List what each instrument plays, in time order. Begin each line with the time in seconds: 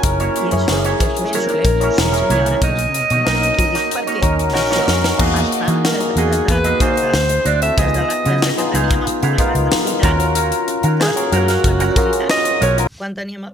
0.03 fingered electric bass F#1, tine electric piano C#4 E4 G#4 A#4, muted clean electric guitar stroke, kick, closed hi-hat
0.20 clean electric guitar A#3 E4 F#4 C#5, closed hi-hat
0.36 clean electric guitar A#3 E4 F#4 C#5, closed hi-hat
0.51 fingered electric bass F#2, tine electric piano C#4 E4 G#4 C#5, muted clean electric guitar stroke, closed hi-hat
0.68 fingered electric bass F#1, alto saxophone G#4, muted clean electric guitar stroke, snare
0.85 clean electric guitar A#3 E4 F#4 C#5, closed hi-hat
1.00 muted clean electric guitar stroke, kick, closed hi-hat
1.17 muted clean electric guitar stroke, closed hi-hat
1.33 clean electric guitar A#3 E4 F#4 C#5, alto saxophone A#4, closed hi-hat
1.49 muted clean electric guitar stroke, closed hi-hat
1.65 fingered electric bass A#1, muted clean electric guitar stroke, kick, closed hi-hat
1.80 clean electric guitar A#3 E4 F#4 C#5, tine electric piano C#4 E4 G#4 A#4, closed hi-hat
1.98 fingered electric bass E1, alto saxophone C#5, muted clean electric guitar stroke, snare
2.12 tine electric piano C#4 E4 G#4 A#4, muted clean electric guitar stroke, closed hi-hat
2.30 fingered electric bass C2, clean electric guitar A#3 E4 F#4 C#5, closed hi-hat
2.46 muted clean electric guitar stroke, closed hi-hat
2.62 fingered electric bass B1, clean electric guitar A#3 D#4 F#4 C#5, alto saxophone D#5, kick, closed hi-hat
2.79 muted clean electric guitar stroke, closed hi-hat
2.94 muted clean electric guitar stroke, closed hi-hat
3.10 fingered electric bass B2, clean electric guitar A#3 D#4 F#4 C#5, closed hi-hat
3.24 fingered electric bass B1, clean electric guitar A#3 D#4 F#4 D#5, tine electric piano C#4 D#4 F#4 A#4, snare
3.42 muted clean electric guitar stroke, closed hi-hat
3.58 muted clean electric guitar stroke, kick, closed hi-hat
3.75 clean electric guitar A#3 D#4 F#4 C#5, snare, closed hi-hat
3.91 muted clean electric guitar stroke, closed hi-hat
4.07 clean electric guitar A#3 D#4 F#4 C#5, closed hi-hat
4.21 fingered electric bass D#2, clean electric guitar A#3 D#4 F#4 C#5, tine electric piano C#4 D#4 F#4 A#4, kick, closed hi-hat
4.39 muted clean electric guitar stroke, closed hi-hat
4.53 fingered electric bass A#1, tine electric piano C#4 D#4 F#4 A#4, muted clean electric guitar stroke, snare
4.70 clean electric guitar A#3 D#4 F#4 C#5, snare
4.87 fingered electric bass F2, muted clean electric guitar stroke, snare
5.03 muted clean electric guitar stroke, snare
5.18 fingered electric bass E2, tine electric piano A#3 D#4 F#4 G#4, clean electric guitar A#3 F#4 G#4 D#5, kick, crash
5.36 closed hi-hat
5.51 muted clean electric guitar stroke, closed hi-hat
5.68 fingered electric bass E3, clean electric guitar A#3 F#4 G#4 D#5, closed hi-hat
5.84 alto saxophone A#4, muted clean electric guitar stroke, snare
5.99 tine electric piano A#3 D#4 F#4 G#4, muted clean electric guitar stroke, closed hi-hat
6.16 fingered electric bass E2, clean electric guitar A#3 F#4 G#4 D#5, alto saxophone G#4, closed hi-hat
6.32 clean electric guitar A#3 F#4 G#4 D#5, closed hi-hat
6.48 fingered electric bass E2, alto saxophone B4, muted clean electric guitar stroke, kick, closed hi-hat
6.64 clean electric guitar A#3 F#4 G#4 D#5, closed hi-hat
6.80 tine electric piano A#3 D#4 F#4 G#4, clean electric guitar A#3 F#4 G#4 D#5, alto saxophone C5, kick, closed hi-hat
6.97 muted clean electric guitar stroke, closed hi-hat
7.14 fingered electric bass D2, muted clean electric guitar stroke, snare
7.29 muted clean electric guitar stroke, closed hi-hat
7.45 fingered electric bass D2, clean electric guitar D4 F#4 C5 E5, alto saxophone D5, closed hi-hat
7.61 tine electric piano C4 E4 F#4 A4, alto saxophone E5, muted clean electric guitar stroke, closed hi-hat
7.77 fingered electric bass C#2, tine electric piano B3 D#4 F4 G#4, clean electric guitar D#4 G#4 B4 G#5, alto saxophone D#5, kick, closed hi-hat
7.94 closed hi-hat
8.09 muted clean electric guitar stroke, closed hi-hat
8.25 fingered electric bass C#3, clean electric guitar D#4 G#4 B4 F5, closed hi-hat
8.41 muted clean electric guitar stroke, snare
8.57 tine electric piano B3 D#4 F4 G#4, muted clean electric guitar stroke, closed hi-hat
8.74 fingered electric bass C#2, clean electric guitar D#4 G#4 B4 F5, closed hi-hat
8.90 clean electric guitar D#4 G#4 B4 F5, kick, closed hi-hat
9.07 muted fingered electric bass stroke, muted clean electric guitar stroke, closed hi-hat
9.23 fingered electric bass C#3, clean electric guitar D#4 G#4 B4 F5, closed hi-hat
9.38 tine electric piano B3 D#4 F4 A#4, clean electric guitar D#4 G#4 B4 F5, kick, closed hi-hat
9.55 fingered electric bass C#2, muted clean electric guitar stroke, closed hi-hat
9.71 muted clean electric guitar stroke, snare
9.87 muted clean electric guitar stroke, closed hi-hat
10.03 fingered electric bass D#2, tine electric piano C#4 F4 F#4 A#4, clean electric guitar C#4 F#4 A#4 F5, kick, closed hi-hat
10.19 clean electric guitar C#4 F#4 A#4 F#5, closed hi-hat
10.35 clean electric guitar C#4 F#4 A#4 F5, closed hi-hat
10.52 closed hi-hat
10.68 muted clean electric guitar stroke, closed hi-hat
10.83 fingered electric bass D#3, clean electric guitar C#4 F#4 A#4 F5, closed hi-hat
11.00 alto saxophone G#4, muted clean electric guitar stroke, snare
11.16 tine electric piano C#4 F#4 A#4 F5, muted clean electric guitar stroke, closed hi-hat
11.32 fingered electric bass F#2, clean electric guitar C#4 F#4 A#4 F5, alto saxophone F#4, closed hi-hat
11.48 clean electric guitar C#4 F#4 A#4 F5, snare, closed hi-hat
11.64 fingered electric bass F#1, muted clean electric guitar stroke, kick, closed hi-hat
11.80 clean electric guitar C#4 F#4 A#4 F5, closed hi-hat
11.96 clean electric guitar C#4 F#4 A#4 F5, tine electric piano C#4 F4 F#4 G#4, alto saxophone A#4, kick, closed hi-hat
12.13 muted clean electric guitar stroke, closed hi-hat
12.29 alto saxophone D#5, muted clean electric guitar stroke, snare
12.45 muted clean electric guitar stroke, closed hi-hat
12.61 fingered electric bass B1, clean electric guitar C#4 F#4 A#4 F5, alto saxophone C#5, closed hi-hat
12.78 tine electric piano C#4 F4 F#4 A#4, muted clean electric guitar stroke, closed hi-hat